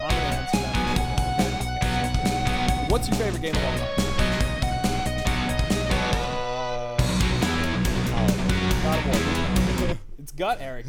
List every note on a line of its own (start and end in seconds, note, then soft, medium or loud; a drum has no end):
0.10 0.39 B1 medium
0.10 0.27 B2 medium
0.10 0.28 F#3 medium
0.10 0.28 B3 medium
0.10 0.55 F#5 medium
0.10 kick medium
0.10 closed hi-hat medium
0.32 closed hi-hat medium
0.53 0.68 B1 medium
0.53 0.98 G#5 medium
0.53 snare loud
0.53 closed hi-hat medium
0.74 0.89 B1 medium
0.74 0.92 B2 medium
0.74 0.92 F#3 medium
0.74 0.92 B3 medium
0.74 kick medium
0.74 closed hi-hat medium
0.86 snare soft
0.96 1.11 B1 medium
0.96 1.60 F#5 medium
0.96 kick loud
0.96 closed hi-hat medium
1.18 1.32 B1 medium
1.18 kick medium
1.18 closed hi-hat medium
1.39 1.54 B1 medium
1.39 snare medium
1.39 closed hi-hat medium
1.60 1.75 B1 medium
1.60 2.86 F#5 medium
1.60 closed hi-hat medium
1.81 1.97 B1 medium
1.81 1.99 B2 medium
1.81 1.99 F#3 medium
1.81 2.00 B3 medium
1.81 kick loud
1.81 closed hi-hat medium
2.03 2.18 B1 medium
2.03 closed hi-hat medium
2.14 kick medium
2.23 2.53 B1 medium
2.23 snare loud
2.23 closed hi-hat medium
2.46 2.63 B2 medium
2.46 2.64 F#3 medium
2.46 2.64 B3 medium
2.46 kick medium
2.46 closed hi-hat medium
2.68 2.83 B1 medium
2.68 kick loud
2.68 closed hi-hat medium
2.90 3.05 B1 medium
2.90 kick medium
2.90 closed hi-hat medium
3.11 3.40 B1 medium
3.11 snare medium
3.11 closed hi-hat medium
3.34 closed hi-hat medium
3.45 snare soft
3.53 3.84 B1 medium
3.53 3.71 B2 medium
3.53 3.72 F#3 medium
3.53 3.72 B3 medium
3.53 3.77 D#5 medium
3.53 kick loud
3.53 closed hi-hat medium
3.77 4.21 C#5 medium
3.77 closed hi-hat medium
3.97 4.12 B1 medium
3.97 snare medium
3.97 closed hi-hat medium
4.19 4.34 B1 medium
4.19 4.36 B2 medium
4.19 4.36 F#3 medium
4.19 4.37 B3 medium
4.19 4.63 D#5 medium
4.19 kick medium
4.19 closed hi-hat medium
4.31 snare soft
4.41 4.55 B1 medium
4.41 kick loud
4.41 closed hi-hat medium
4.62 4.77 B1 medium
4.62 5.06 F#5 medium
4.62 kick medium
4.62 closed hi-hat medium
4.84 4.98 B1 medium
4.84 snare medium
4.84 closed hi-hat medium
5.06 5.20 B1 medium
5.06 5.26 D#5 medium
5.06 closed hi-hat medium
5.17 snare soft
5.26 5.41 B1 medium
5.26 5.44 B2 medium
5.26 5.44 F#3 medium
5.26 5.45 B3 medium
5.26 5.49 F#5 medium
5.26 kick loud
5.26 closed hi-hat medium
5.49 5.64 B1 medium
5.49 5.93 D#5 medium
5.49 closed hi-hat medium
5.59 kick medium
5.70 5.99 B1 medium
5.70 snare loud
5.70 closed hi-hat medium
5.90 6.08 B2 medium
5.90 6.09 F#3 medium
5.90 6.09 B3 medium
5.90 6.12 C#5 medium
5.90 kick medium
5.90 closed hi-hat medium
6.12 6.73 B4 medium
6.12 kick loud
6.12 crash medium
6.99 7.09 B1 medium
6.99 7.10 B2 medium
6.99 7.10 F#3 medium
6.99 kick medium
6.99 crash loud
7.10 7.20 B1 medium
7.10 7.19 B2 medium
7.10 7.20 F#3 medium
7.20 7.30 B1 medium
7.20 7.30 B2 medium
7.20 7.31 F#3 medium
7.20 kick loud
7.20 ride medium
7.30 7.40 B1 medium
7.30 7.41 B2 medium
7.30 7.42 F#3 medium
7.41 7.71 E2 medium
7.41 7.73 E3 medium
7.41 7.73 B3 loud
7.41 7.74 E4 loud
7.41 snare loud
7.41 ride medium
7.64 ride medium
7.74 7.84 B1 medium
7.74 7.84 B2 medium
7.74 7.85 F#3 medium
7.85 7.95 B1 medium
7.85 7.94 B2 medium
7.85 7.95 F#3 medium
7.85 kick medium
7.85 ride medium
7.95 8.06 B1 medium
7.95 8.04 B2 medium
7.95 8.04 F#3 medium
8.05 8.16 B1 medium
8.05 8.16 B2 medium
8.05 8.16 F#3 medium
8.05 ride medium
8.17 8.37 B1 medium
8.17 8.34 B2 medium
8.17 8.34 F#3 medium
8.28 snare loud
8.28 ride medium
8.38 8.49 B1 medium
8.38 8.49 B2 medium
8.38 8.48 F#3 medium
8.49 8.69 F#2 loud
8.49 8.70 F#3 medium
8.49 8.70 C#4 medium
8.49 8.70 F#4 loud
8.49 kick loud
8.49 ride medium
8.71 8.81 B1 medium
8.71 8.80 B2 medium
8.71 8.81 F#3 medium
8.71 kick medium
8.71 ride loud
8.81 8.92 B1 medium
8.81 8.92 B2 medium
8.81 8.92 F#3 medium
8.92 9.02 B1 medium
8.92 9.02 B2 medium
8.92 9.02 F#3 loud
8.92 ride medium
9.03 9.13 B1 medium
9.03 9.13 B2 medium
9.03 9.13 F#3 medium
9.13 9.44 E2 medium
9.13 9.45 E3 loud
9.13 9.45 B3 loud
9.13 9.45 E4 loud
9.13 snare loud
9.13 ride loud
9.35 ride medium
9.45 9.56 B1 medium
9.45 9.55 B2 medium
9.45 9.55 F#3 medium
9.56 9.66 B1 medium
9.56 9.65 B2 medium
9.56 9.66 F#3 medium
9.56 kick medium
9.56 ride medium
9.67 9.77 B1 medium
9.67 9.77 B2 medium
9.67 9.77 F#3 medium
9.78 9.88 B1 medium
9.78 9.88 B2 medium
9.78 9.87 F#3 medium
9.78 ride medium
9.89 9.93 B1 medium
9.89 9.93 B2 medium
9.89 9.93 F#3 medium